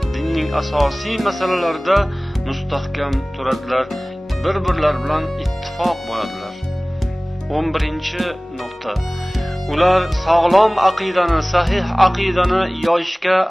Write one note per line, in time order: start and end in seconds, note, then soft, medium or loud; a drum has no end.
0.00 1.92 C#2 loud
0.00 2.31 C#3 medium
0.00 0.41 G#3 soft
0.00 0.80 F4 medium
0.00 0.76 G#4 medium
0.00 0.82 C5 medium
0.00 kick loud
0.00 ride medium
0.41 1.92 G#3 soft
0.41 ride soft
0.80 1.94 F4 medium
0.80 1.19 D#5 medium
0.80 kick loud
0.80 snare soft
0.80 ride soft
1.18 2.32 C4 medium
1.18 2.02 F5 loud
1.18 snare loud
1.18 ride medium
1.58 2.33 G#4 medium
1.58 ride soft
1.96 2.33 F1 medium
1.96 2.34 F4 medium
1.96 kick medium
1.96 ride soft
2.35 4.25 F#1 loud
2.35 3.89 F#3 medium
2.35 kick loud
2.35 ride medium
2.74 3.50 C#4 medium
2.74 ride soft
3.13 4.64 A#4 medium
3.13 kick loud
3.13 ride soft
3.51 4.27 C#4 medium
3.51 snare loud
3.51 ride medium
3.90 4.66 F#3 medium
3.90 4.08 F5 medium
3.90 ride soft
4.29 4.66 F1 medium
4.29 5.05 C#4 medium
4.29 4.48 D#5 medium
4.29 kick medium
4.29 ride soft
4.68 6.59 F#1 loud
4.68 6.22 F#3 medium
4.68 5.42 C#5 medium
4.68 kick loud
4.68 ride medium
5.06 5.84 C#4 soft
5.06 ride soft
5.45 6.98 A#4 medium
5.45 5.88 F5 medium
5.45 kick medium
5.45 ride soft
5.84 6.62 C#4 medium
5.84 6.73 F#5 loud
5.84 snare loud
5.84 ride medium
6.23 6.99 F#3 medium
6.23 ride soft
6.62 6.99 F1 medium
6.62 7.01 C#4 soft
6.62 ride soft
7.02 8.92 F#1 medium
7.02 9.31 F#3 medium
7.02 kick loud
7.02 ride medium
7.40 8.92 D#4 soft
7.40 ride soft
7.79 8.58 A#4 medium
7.79 kick loud
7.79 ride soft
8.19 8.95 F#4 medium
8.19 snare loud
8.19 ride medium
8.58 10.09 A#4 medium
8.58 8.76 D#5 medium
8.58 ride soft
8.96 9.32 F1 medium
8.96 10.47 F#4 medium
8.96 9.40 F#5 loud
8.96 kick medium
8.96 ride soft
9.34 11.24 F#1 loud
9.34 11.63 F#3 medium
9.34 kick loud
9.34 ride medium
9.39 9.75 F5 medium
9.73 11.25 D#4 medium
9.73 ride soft
9.78 10.18 D#5 medium
10.12 10.90 A#4 medium
10.12 kick medium
10.12 ride soft
10.17 10.53 C#5 medium
10.50 11.28 F#4 medium
10.50 snare loud
10.50 ride medium
10.56 11.36 D#5 medium
10.90 11.65 A#4 medium
10.90 ride soft
11.28 11.64 G#1 medium
11.28 11.66 F#4 medium
11.28 kick medium
11.28 ride soft
11.67 12.87 A#1 loud
11.67 12.43 A#3 medium
11.67 kick loud
11.67 ride medium
12.06 12.82 F4 medium
12.06 ride soft
12.44 12.87 A#3 medium
12.44 kick loud
12.44 ride soft
12.82 12.87 F4 medium
12.82 snare loud
12.82 ride medium